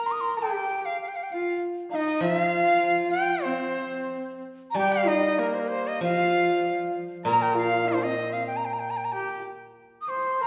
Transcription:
Already playing: A#4
0.06 C6
0.11 D#6
0.21 C6
0.37 G4 A#5
0.42 G5
0.85 F5
1.01 F5
1.08 G5
1.16 F5
1.23 G5
1.31 F4 F5
1.91 D#4 F5
1.95 D#5
2.21 F3 F4 E5
2.38 F5
3.10 G5
3.42 C4 C5
4.71 G3 A#5
4.75 G4 G5
4.92 F5
5.06 D#4 D#5
5.38 A#3 A#4
5.54 C5
5.60 A#4
5.68 C5
5.87 D#5
6.01 F3 F4 F5
7.25 A#2 A#4 A#5
7.42 G5
7.56 F4 F5
7.87 C4 C5
8.03 D#5
8.33 F5
8.47 G5
8.56 A#5
8.65 G5
8.73 A#5
8.79 G5
8.90 A#5
8.97 G5
9.04 A#5
9.12 G4 G5
10.01 D#6
10.09 C5 C6
10.40 A#4 A#5

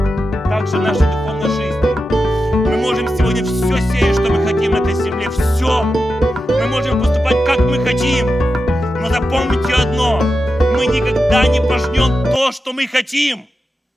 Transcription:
Already playing: G2 D3 G3 A3 G4 A4 C#5 D5
0.05 B4, calabash click
0.17 G1 G4
0.32 D3 A4, calabash thump
0.45 G2 F#4
0.60 G4, calabash click
0.73 G2 E4 F#4, calabash click
0.87 D4, calabash click
0.95 B4
1.00 D2 D3 A4, calabash thump
1.28 D4, calabash click
1.43 A3 C#5
1.70 B4
1.82 F#4 G4 B4, calabash thump
1.97 D4, calabash click
2.10 A1 D4 A4
2.24 G4
2.52 A3, calabash thump
2.65 D2 D4 F#4
2.92 F#4 B4
3.07 calabash click
3.19 B1 B2 F#4, calabash thump
3.48 calabash click
3.62 F#3 F#5
3.75 E5
3.90 D5
4.02 D4 G4 C#5, calabash thump
4.17 D5, calabash click
4.29 E2 E3 F#4
4.44 G4
4.57 A4
4.72 B3 F#4, calabash thump
4.84 E2 G4
4.99 A4
5.12 G4 B4
5.26 G4, calabash click
5.38 D2 D3 A4, calabash thump
5.67 D4 A4, calabash click
5.82 A3
5.94 A4
6.10 B4
6.22 F#4 G4 B4, calabash thump
6.36 D4, calabash click
6.49 A1 D4 C#5
6.64 G4
6.92 A3, calabash thump
7.03 D2 D4 D5
7.30 F#4 B4
7.46 calabash click
7.58 B1 B2, calabash thump
7.86 B4 G5, calabash click
8.00 F#3 F#5
8.13 E5, calabash click
8.27 D5
8.40 D4 C#5, calabash thump
8.55 D5, calabash click
8.67 E2 E3 B4
8.82 A4
8.95 B4
9.10 B3 A4, calabash thump
9.22 E2 G4, calabash thump
9.37 F#4, calabash thump
9.50 D2 E4 G4, calabash click
9.65 D4, calabash click
9.77 D2 D3 A4, calabash thump
10.04 D4, calabash click
10.20 A3 C#5
10.47 B4
10.60 F#4 B4, calabash thump
10.75 D4, calabash click
10.87 A1 D4 A4
11.02 G4
11.16 D5
11.29 A3, calabash thump
11.42 D2 D4 B4
11.63 B4
11.69 F#4 A4 B4
11.84 calabash click
11.97 B1 B2 C#5 F#5, calabash thump
12.24 B4 D5, calabash click

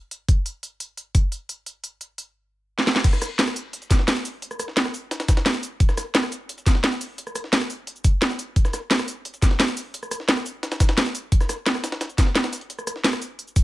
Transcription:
0.11 closed hi-hat
0.28 kick, closed hi-hat
0.46 closed hi-hat
0.63 closed hi-hat
0.80 closed hi-hat
0.97 closed hi-hat
1.15 kick, closed hi-hat
1.32 closed hi-hat
1.49 closed hi-hat
1.66 closed hi-hat
1.84 closed hi-hat
2.01 closed hi-hat
2.18 closed hi-hat
2.78 snare
2.87 snare
2.96 snare
3.04 kick, closed hi-hat, crash
3.13 cross-stick, snare, shaker
3.22 cross-stick, snare, closed hi-hat, shaker
3.39 snare, closed hi-hat
3.47 cross-stick, shaker
3.56 closed hi-hat, shaker
3.73 closed hi-hat
3.82 closed hi-hat, shaker
3.90 kick, snare, closed hi-hat, shaker
3.99 snare
4.08 snare, closed hi-hat
4.16 closed hi-hat, shaker
4.25 closed hi-hat, open hi-hat, shaker
4.42 closed hi-hat
4.51 cross-stick, shaker
4.59 cross-stick, closed hi-hat, shaker
4.68 snare
4.77 snare, closed hi-hat
4.85 cross-stick, shaker
4.94 closed hi-hat, open hi-hat, shaker
5.11 snare, closed hi-hat
5.20 snare, closed hi-hat, shaker
5.28 kick, snare, closed hi-hat, shaker
5.37 snare, closed hi-hat
5.46 snare, closed hi-hat
5.54 snare, shaker
5.63 closed hi-hat, shaker
5.80 kick, closed hi-hat
5.89 cross-stick, snare, shaker
5.97 cross-stick, snare, closed hi-hat, shaker
6.15 snare, closed hi-hat
6.23 cross-stick, shaker
6.32 closed hi-hat, shaker
6.49 closed hi-hat
6.58 closed hi-hat, shaker
6.66 kick, snare, closed hi-hat, shaker
6.75 snare
6.84 snare, closed hi-hat
6.92 closed hi-hat, shaker
7.01 closed hi-hat, open hi-hat, shaker
7.18 closed hi-hat
7.27 cross-stick, shaker
7.35 cross-stick, closed hi-hat, shaker
7.44 snare
7.53 snare, closed hi-hat
7.61 cross-stick, shaker
7.70 closed hi-hat, open hi-hat, shaker
7.87 closed hi-hat
7.96 shaker
8.04 kick, closed hi-hat, shaker
8.22 snare, closed hi-hat
8.30 snare, shaker
8.39 closed hi-hat, shaker
8.56 kick, closed hi-hat
8.65 cross-stick, snare, shaker
8.73 cross-stick, snare, closed hi-hat, shaker
8.91 snare, closed hi-hat
8.99 cross-stick, shaker
9.08 closed hi-hat, shaker
9.25 closed hi-hat
9.34 closed hi-hat, shaker
9.42 kick, snare, closed hi-hat, shaker
9.51 snare
9.60 snare, closed hi-hat
9.68 closed hi-hat, shaker
9.77 closed hi-hat, open hi-hat, shaker
9.94 closed hi-hat
10.03 cross-stick, shaker
10.11 cross-stick, closed hi-hat, shaker
10.20 snare
10.29 snare, closed hi-hat
10.37 cross-stick, shaker
10.46 closed hi-hat, open hi-hat, shaker
10.63 snare, closed hi-hat
10.72 snare, closed hi-hat, shaker
10.80 kick, snare, closed hi-hat, shaker
10.89 snare, closed hi-hat
10.97 snare, closed hi-hat
11.06 snare, shaker
11.15 closed hi-hat, shaker
11.32 kick, closed hi-hat
11.41 cross-stick, snare, shaker
11.49 cross-stick, snare, closed hi-hat, shaker
11.66 snare, closed hi-hat
11.75 cross-stick, shaker
11.84 snare, closed hi-hat, shaker
11.92 snare, closed hi-hat
12.01 snare, closed hi-hat
12.10 closed hi-hat, shaker
12.18 kick, snare, closed hi-hat, shaker
12.27 snare
12.35 snare, closed hi-hat
12.44 snare, closed hi-hat, shaker
12.53 snare, closed hi-hat, shaker
12.61 closed hi-hat
12.70 closed hi-hat
12.79 cross-stick, shaker
12.87 cross-stick, closed hi-hat, shaker
12.96 snare
13.04 snare, closed hi-hat
13.13 cross-stick, shaker
13.22 closed hi-hat, open hi-hat, shaker
13.39 closed hi-hat
13.48 shaker
13.56 kick, closed hi-hat, shaker

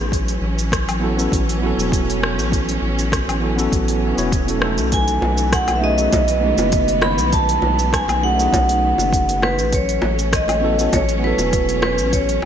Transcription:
Already playing: A1 D#4 F#4 G#4
0.12 E3 F#3 C#4, kick, open hi-hat, cabasa
0.28 open hi-hat, cabasa
0.41 A1
0.59 open hi-hat, cabasa
0.72 kick, cross-stick, open hi-hat, cabasa
0.87 A1, open hi-hat, cabasa, low woodblock
1.00 B3 C#4 E4 F#4 A4
1.16 B3 C#4 E4 F#4 A4, open hi-hat, cabasa
1.32 A1, kick, open hi-hat, cabasa
1.49 open hi-hat, cabasa
1.58 B3 C#4 E4
1.64 F#4 A4
1.77 E1, open hi-hat, cabasa
1.92 kick, open hi-hat, cabasa
2.10 open hi-hat, cabasa
2.23 cross-stick
2.37 A1, open hi-hat, cabasa
2.52 kick, open hi-hat, cabasa
2.69 open hi-hat, cabasa
2.82 A1
2.99 open hi-hat, cabasa
3.12 kick, cross-stick, open hi-hat, cabasa
3.28 A1, open hi-hat, cabasa, low woodblock
3.40 B3 C#4 E4 F#4 A4
3.56 B3 C#4 E4 F#4 A4, open hi-hat, cabasa
3.72 A1, kick, open hi-hat, cabasa
3.88 open hi-hat, cabasa
4.15 E1 B3 C#4 E4 F#4 C#5, open hi-hat, cabasa
4.32 kick, open hi-hat, cabasa
4.46 B3 C#4 E4 F#4, open hi-hat, cabasa
4.50 A4
4.57 A3 C#4
4.61 D#4 F#4 A4, cross-stick
4.78 B1, open hi-hat, cabasa
4.92 D#3 B3 G#5, kick, open hi-hat, cabasa
5.08 open hi-hat, cabasa
5.22 B1, high bongo
5.38 open hi-hat, cabasa
5.52 F#5, kick, cross-stick, open hi-hat, cabasa
5.68 B1, open hi-hat, high bongo, cabasa, low woodblock
5.76 E5
5.80 A3 C#4 D#4 F#4 G#4 D#5
5.96 A3 C#4 D#4 F#4 G#4, open hi-hat, cabasa
6.13 B1, kick, open hi-hat, high bongo, cabasa
6.28 open hi-hat, cabasa
6.39 A3 C#4 D#4
6.45 G#3 F#4
6.57 F#1, open hi-hat, high bongo, cabasa
6.72 kick, open hi-hat, cabasa
6.88 open hi-hat, cabasa
7.01 B5, cross-stick, high bongo
7.18 B1, open hi-hat, cabasa
7.33 A5, kick, open hi-hat, cabasa
7.49 open hi-hat, cabasa
7.62 B1, high bongo
7.79 open hi-hat, cabasa
7.93 G#5, kick, cross-stick, open hi-hat, cabasa
8.08 B1, open hi-hat, high bongo, cabasa, low woodblock
8.21 A3 C#4 D#4 F#4 G#4 F#5
8.34 A3 C#4 D#4
8.40 F#4 G#4, open hi-hat, cabasa
8.52 B1, kick, open hi-hat, high bongo, cabasa
8.69 open hi-hat, cabasa
8.98 F#1, open hi-hat, high bongo, cabasa
9.12 kick, open hi-hat, cabasa
9.29 open hi-hat, cabasa
9.42 B4, cross-stick, high bongo
9.59 A1, open hi-hat, cabasa
9.73 F#3 A3 C#4 C#5, kick, open hi-hat, cabasa
9.89 open hi-hat, cabasa
10.02 A1, high bongo
10.19 open hi-hat, cabasa
10.33 D#5, kick, cross-stick, open hi-hat, cabasa
10.48 A1, open hi-hat, high bongo, cabasa, low woodblock
10.61 B3 C#4 E4 F#4 A4
10.77 B3 C#4 E4 F#4 A4, open hi-hat, cabasa
10.93 A1 C#5, kick, open hi-hat, high bongo, cabasa
11.09 open hi-hat, cabasa
11.18 B3 C#4 C#5
11.23 E4 F#4 B4
11.27 A4
11.38 E1, open hi-hat, high bongo, cabasa
11.53 kick, open hi-hat, cabasa
11.69 open hi-hat, cabasa
11.82 B4, cross-stick, high bongo
11.98 A1, open hi-hat, cabasa
12.13 C#5, kick, open hi-hat, cabasa
12.29 open hi-hat, cabasa

